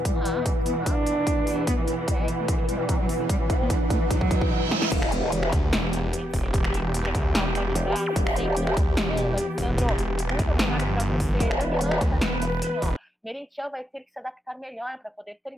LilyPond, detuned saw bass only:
\new Staff \with { instrumentName = "Detuned saw bass" } { \clef bass \time 4/4 \key e \minor \tempo 4 = 148 r1 | r1 | r1 | r4. d,8 e,,4 r8 e,,8~ |
e,,4. d,8 e,,4 r4 | r4. d,8 e,,4 r8 e,,8~ | e,,4. d,8 g,,2 | r4. d,8 e,,4 r8 e,,8 | }